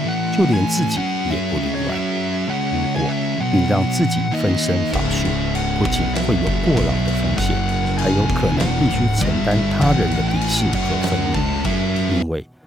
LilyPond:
<<
  \new Staff \with { instrumentName = "Lead electric guitar" } { \time 4/4 \key fis \dorian \tempo 4 = 98 fis''8. gis''8. fis''8 e''8. cis''16 e''4 | fis''8. gis''16 e''8 fis''4. dis''4 | e''4 fis''4 e''4 e''4 | fis''4 gis''4 fis''4 e''4 |
fis''8. gis''8. fis''8 fis''8 a''8 e''4 | }
  \new Staff \with { instrumentName = "String machine" } { \time 4/4 \key fis \dorian << { <a b'>4. <fis gis'>4 <a b'>8 <fis gis'>4 | cis''4. <b cis''>4 <a b'>8 dis'4 | cis'4. <b cis''>4 <cis' e''>8 <b cis''>4 | <fis gis'>4. <e fis'>4 <cis dis'>8 <g a'>4 |
<a b'>4. <fis gis'>4 <a b'>8 <fis gis'>4 | } \\ { e'4. cis'4 e'8 cis'4~ | cis'4. fis'4 e'8 ais'4 | gis'4. fis'4 gis'8 fis'4 | cis'4. b4 gis8 d'4 |
e'4. cis'4 e'8 cis'4 | } >> }
  \new Staff \with { instrumentName = "Distorted electric guitar" } { \clef bass \time 4/4 \key fis \dorian <a, e a>4. <fis cis' fis'>4 <cis gis cis'>8 <fis cis' fis'>4 | <cis gis cis'>4. <b, fis b>4 <a, e>8 <dis ais dis'>4 | <cis, gis, cis>4. <b, fis b>4 <fis, cis fis>8 <b, fis b>4 | <fis, cis fis>4. <e, b, e>4 <cis, gis,>8 <g, d g>4 |
<a, e a>4. <fis cis' fis'>4 <cis gis cis'>8 <fis cis' fis'>4 | }
  \new Staff \with { instrumentName = "Distorted electric guitar" } { \clef bass \time 4/4 \key fis \dorian <a, e a>4. <fis cis' fis'>4 <cis gis cis'>8 <fis cis' fis'>4 | <cis gis cis'>4. <b, fis b>4 <a, e>8 <dis ais dis'>4 | <cis, gis, cis>4. <b, fis b>4 <fis, cis fis>8 <b, fis b>4 | <fis, cis fis>4. <e, b, e>4 <cis, gis,>8 <g, d g>4 |
<a, e a>4. <fis cis' fis'>4 <cis gis cis'>8 <fis cis' fis'>4 | }
  \new Staff \with { instrumentName = "Fingered electric bass" } { \clef bass \time 4/4 \key fis \dorian r1 | r1 | cis,,4. b,,4 fis,,8 b,,4 | fis,,4. e,,4 cis,,8 g,,4 |
a,,4. fis,4 cis,8 fis,4 | }
  \new DrumStaff \with { instrumentName = "Drums" } \drummode { \time 4/4 r4 r4 r4 r4 | r4 r4 r4 r4 | <cymc bd>8 cymc8 cymc8 <cymc bd>8 <cymc sn>8 <cymc bd>8 <cymc bd>8 cymc8 | <cymc bd>8 cymc16 sn16 cymc8 <cymc bd>8 <cymc sn>8 cymc8 <cymc bd>8 cymc8 |
<cymc bd>8 cymc8 cymc8 <cymc bd>8 <cymc sn>8 <cymc bd>8 <cymc bd>8 cymc8 | }
>>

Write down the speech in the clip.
就连自己也不例外。如果你让自己分身乏术，不仅会有过劳的风险，还有可能必须承担他人的鄙视和愤怒，因为